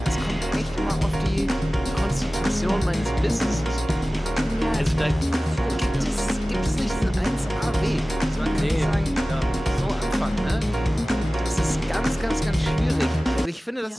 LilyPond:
<<
  \new Staff \with { instrumentName = "Grand piano" } { \time 4/4 \key ees \minor \tempo 4 = 125 <des' f' ges' bes'>16 r8 <des' f' ges' bes'>16 r8 <des' f' ges' bes'>16 r8 <des' f' ges' bes'>16 r8 <des' f' ges' bes'>16 r16 <des' f' ges' bes'>8 | <des' f' ges' bes'>16 r8 <des' f' ges' bes'>16 r8 <des' f' ges' bes'>16 r8 <des' f' ges' bes'>16 r8 <des' f' ges' bes'>16 r16 <des' f' ges' bes'>8 | <des' f' ges' bes'>16 r8 <des' f' ges' bes'>16 r8 <des' f' ges' bes'>16 r8 <des' f' ges' bes'>16 r8 <des' f' ges' bes'>16 r16 <des' f' ges' bes'>8 | <des' f' ges' bes'>16 r8 <des' f' ges' bes'>16 r8 <des' f' ges' bes'>16 r8 <des' f' ges' bes'>16 r8 <des' f' ges' bes'>16 r16 <des' f' ges' bes'>8 |
<des' f' ges' bes'>16 r8 <des' f' ges' bes'>16 r8 <des' f' ges' bes'>16 r8 <des' f' ges' bes'>16 r8 <des' f' ges' bes'>16 r16 <des' f' ges' bes'>8 | <des' f' ges' bes'>16 r8 <des' f' ges' bes'>16 r8 <des' f' ges' bes'>16 r8 <des' f' ges' bes'>16 r8 <des' f' ges' bes'>16 r16 <des' f' ges' bes'>8 | <des' f' ges' bes'>16 r8 <des' f' ges' bes'>16 r8 <des' f' ges' bes'>16 r8 <des' f' ges' bes'>16 r8 <des' f' ges' bes'>16 r16 <des' f' ges' bes'>8 | }
  \new Staff \with { instrumentName = "Picked electric bass" } { \clef bass \time 4/4 \key ees \minor ees8 ees16 r16 ees16 r16 ees'16 ees16 ees8. des'16 r16 ees16 r8 | r16 des16 r8 aes8 ges16 ees16 aes16 r16 ees16 bes16 aes16 ees16 r8 | ees8 ees16 r16 ees16 r16 ees'16 ees16 ees8. des'16 r16 ees16 r8 | r16 des16 r8 aes8 ges16 ees16 aes16 r16 ges16 ges16 des16 des16 r16 ees16 |
ees8 ees16 r16 ees16 r16 ees'16 ees16 ees8. des'16 r16 ees16 r8 | r16 des16 r8 aes8 ges16 ees16 aes16 r16 ees16 bes16 aes16 ees16 r8 | ees8 ees16 r16 ees16 r16 ees'16 ees16 ees8. des'16 r16 ees16 r8 | }
  \new Staff \with { instrumentName = "Detuned saw bass" } { \clef bass \time 4/4 \key ees \minor ees,,1 | ees,,2 bes,,2 | ees,,2~ ees,,8 ees,4 bes,,16 r16 | ees,,2~ ees,,8 ees,,8 aes,,8. bes,,16 |
ees,,1 | ees,,2 bes,,2 | ees,,2~ ees,,8 ees,4 bes,,16 r16 | }
  \new DrumStaff \with { instrumentName = "Drums" } \drummode { \time 4/4 <cymc bd cymr tamb>16 <sn tamb>16 <cymr sn>16 <cymr tamb>16 <hc cymr sn tamb>16 tamb16 cymr16 <cymr tamb>16 <bd cymr tamb>16 tamb16 <bd cymr>16 <cymr tamb>16 <hc cymr sn tamb>16 tamb16 <bd cymr>16 <sn tamb>16 | <bd cymr tamb>16 <cymr tamb>16 <cymr sn>16 tamb16 <hc cymr sn tamb>16 tamb16 cymr16 <bd tamb>16 <cymr tamb>16 tamb16 <bd cymr>16 <bd tamb>16 <hc cymr sn tamb>16 <cymr tamb>16 cymr16 tamb16 | <bd cymr tamb>16 <sn tamb>16 <cymr sn>16 <cymr tamb>16 <hc cymr sn tamb>16 tamb16 cymr16 <cymr tamb>16 <bd cymr tamb>16 tamb16 <bd cymr>16 <cymr tamb>16 <hc cymr sn tamb>16 tamb16 <bd cymr>16 <sn tamb>16 | <bd cymr tamb>16 <cymr tamb>16 <cymr sn>16 tamb16 <hc cymr sn tamb>16 tamb16 cymr16 <bd tamb>16 <cymr tamb>16 tamb16 <bd cymr>16 <bd tamb>16 <hc cymr sn tamb>16 <cymr tamb>16 cymr16 tamb16 |
<bd cymr tamb>16 <sn tamb>16 <cymr sn>16 <cymr tamb>16 <hc cymr sn tamb>16 tamb16 cymr16 <cymr tamb>16 <bd cymr tamb>16 tamb16 <bd cymr>16 <cymr tamb>16 <hc cymr sn tamb>16 tamb16 <bd cymr>16 <sn tamb>16 | <bd cymr tamb>16 <cymr tamb>16 <cymr sn>16 tamb16 <hc cymr sn tamb>16 tamb16 cymr16 <bd tamb>16 <cymr tamb>16 tamb16 <bd cymr>16 <bd tamb>16 <hc cymr sn tamb>16 <cymr tamb>16 cymr16 tamb16 | <bd cymr tamb>16 <sn tamb>16 <cymr sn>16 <cymr tamb>16 <hc cymr sn tamb>16 tamb16 cymr16 <cymr tamb>16 <bd cymr tamb>16 tamb16 <bd cymr>16 <cymr tamb>16 <hc cymr sn tamb>16 tamb16 <cymr sn>16 <cymr sn tamb>16 | }
>>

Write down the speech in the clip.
Das kommt echt immer auf die Konstitution meines Businesses irgendwie an. Ja, also da stimmt. Gibt, ja. es, gibt es nicht diesen 1A-Weg? Also man kann nee, nicht sagen, klar. so ja. anfangen, ne? Das ist ganz, ganz, ganz schwierig. Also ich finde, das ja.